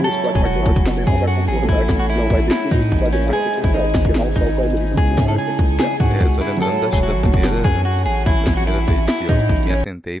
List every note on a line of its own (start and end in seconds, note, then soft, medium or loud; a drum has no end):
0.00 1.63 F#3 medium
0.00 1.65 F#4 medium
0.04 0.33 A4 loud
0.04 1.65 A4 medium
0.04 closed hi-hat medium
0.11 1.69 C#5 medium
0.11 closed hi-hat medium
0.24 closed hi-hat medium
0.35 0.57 E1 loud
0.35 0.44 G#4 medium
0.35 kick medium
0.35 closed hi-hat medium
0.45 1.03 F#4 medium
0.45 closed hi-hat medium
0.56 0.65 G#1 loud
0.66 1.05 F#1 loud
0.66 kick loud
0.66 closed hi-hat medium
0.76 kick medium
0.76 closed hi-hat medium
0.86 snare loud
0.86 closed hi-hat medium
0.96 closed hi-hat medium
1.07 1.50 F#2 loud
1.07 1.25 G#4 medium
1.07 kick medium
1.18 closed hi-hat medium
1.27 1.46 F#4 medium
1.27 closed hi-hat soft
1.34 closed hi-hat medium
1.41 closed hi-hat medium
1.48 1.68 A1 loud
1.48 1.67 G#4 medium
1.48 closed hi-hat medium
1.53 closed hi-hat medium
1.58 closed hi-hat medium
1.63 3.27 A3 medium
1.63 3.29 A4 medium
1.63 closed hi-hat medium
1.69 1.88 A1 loud
1.69 1.98 E4 loud
1.69 3.31 C#5 medium
1.69 kick loud
1.69 closed hi-hat medium
1.79 closed hi-hat medium
1.89 2.29 A1 loud
1.89 kick medium
1.89 snare medium
1.89 closed hi-hat medium
1.99 2.09 F#4 medium
1.99 closed hi-hat medium
2.10 2.48 E4 medium
2.10 closed hi-hat medium
2.30 2.50 A1 loud
2.30 kick loud
2.30 closed hi-hat medium
2.40 closed hi-hat medium
2.50 2.69 E4 medium
2.50 snare loud
2.50 closed hi-hat medium
2.61 closed hi-hat medium
2.71 2.91 A2 loud
2.71 3.10 D#4 medium
2.71 kick medium
2.82 closed hi-hat medium
2.92 3.31 A1 loud
2.92 kick medium
2.92 closed hi-hat soft
2.99 closed hi-hat medium
3.06 closed hi-hat medium
3.12 3.31 C#4 medium
3.12 closed hi-hat medium
3.18 closed hi-hat medium
3.23 closed hi-hat medium
3.27 4.91 G#3 medium
3.27 4.93 G#4 medium
3.27 closed hi-hat medium
3.33 3.62 G#4 medium
3.33 4.95 C5 medium
3.33 closed hi-hat medium
3.38 4.97 D#5 medium
3.43 closed hi-hat medium
3.53 closed hi-hat medium
3.64 3.93 G#1 medium
3.64 3.73 E4 medium
3.64 kick medium
3.64 closed hi-hat medium
3.74 4.32 D#4 medium
3.74 closed hi-hat soft
3.79 closed hi-hat soft
3.84 closed hi-hat medium
3.89 closed hi-hat medium
3.94 4.34 G#1 loud
3.94 kick loud
3.94 snare loud
3.94 open hi-hat medium
4.04 kick medium
4.04 closed hi-hat medium
4.15 snare loud
4.15 closed hi-hat medium
4.25 closed hi-hat medium
4.36 4.95 G#1 loud
4.36 4.94 D#4 medium
4.36 kick medium
4.46 closed hi-hat medium
4.56 closed hi-hat soft
4.63 closed hi-hat medium
4.70 closed hi-hat medium
4.77 closed hi-hat medium
4.87 closed hi-hat medium
4.91 6.55 C#3 medium
4.91 6.57 G#3 medium
4.97 5.17 C#2 loud
4.97 6.59 E4 medium
4.97 5.26 G#4 loud
4.97 kick loud
4.97 closed hi-hat medium
5.03 6.61 C#5 medium
5.07 closed hi-hat medium
5.18 5.38 G#2 loud
5.18 kick medium
5.18 snare medium
5.18 closed hi-hat medium
5.28 5.37 A4 medium
5.28 closed hi-hat medium
5.38 5.77 G#4 medium
5.38 closed hi-hat medium
5.59 5.79 C#2 loud
5.59 kick loud
5.59 closed hi-hat medium
5.69 closed hi-hat medium
5.79 5.98 G#4 medium
5.79 snare loud
5.79 closed hi-hat medium
5.89 closed hi-hat medium
6.00 6.20 G#2 loud
6.00 6.39 F#4 medium
6.00 kick medium
6.11 closed hi-hat medium
6.21 6.40 C#2 loud
6.21 kick medium
6.21 closed hi-hat soft
6.27 closed hi-hat medium
6.34 closed hi-hat medium
6.41 6.60 E4 medium
6.41 closed hi-hat medium
6.46 closed hi-hat medium
6.51 closed hi-hat medium
6.57 8.20 F#3 medium
6.57 closed hi-hat medium
6.61 8.22 F#4 medium
6.61 6.91 A4 loud
6.61 8.24 A4 medium
6.61 closed hi-hat medium
6.68 8.26 C#5 medium
6.68 closed hi-hat medium
6.82 closed hi-hat medium
6.93 7.15 E1 loud
6.93 7.02 G#4 medium
6.93 kick medium
6.93 closed hi-hat medium
7.03 7.61 F#4 medium
7.03 closed hi-hat medium
7.13 7.23 G#1 loud
7.23 7.63 F#1 loud
7.23 kick loud
7.23 closed hi-hat medium
7.33 kick medium
7.33 closed hi-hat medium
7.43 snare loud
7.43 closed hi-hat medium
7.54 closed hi-hat medium
7.64 8.07 F#2 loud
7.64 7.83 G#4 medium
7.64 kick loud
7.75 closed hi-hat medium
7.85 8.04 F#4 medium
7.85 closed hi-hat soft
7.92 closed hi-hat medium
7.99 closed hi-hat medium
8.06 8.25 A1 loud
8.06 8.24 G#4 medium
8.06 closed hi-hat medium
8.11 closed hi-hat medium
8.16 closed hi-hat medium
8.21 closed hi-hat medium
8.26 8.46 A1 loud
8.26 8.55 E4 loud
8.26 kick loud
8.26 closed hi-hat medium
8.36 closed hi-hat medium
8.46 8.86 A1 loud
8.46 kick medium
8.46 snare medium
8.46 closed hi-hat medium
8.57 8.66 F#4 medium
8.57 closed hi-hat medium
8.67 9.06 E4 medium
8.67 closed hi-hat medium
8.88 9.07 A1 loud
8.88 kick loud
8.88 closed hi-hat medium
8.97 closed hi-hat medium
9.08 9.27 E4 medium
9.08 snare loud
9.08 closed hi-hat medium
9.18 closed hi-hat medium
9.29 9.49 A2 loud
9.29 9.67 D#4 medium
9.29 kick medium
9.40 closed hi-hat medium
9.49 9.84 A1 loud
9.49 kick medium
9.49 closed hi-hat soft
9.56 closed hi-hat medium
9.63 closed hi-hat medium
9.70 9.84 C#4 medium
9.70 closed hi-hat medium
9.75 closed hi-hat medium
9.80 closed hi-hat medium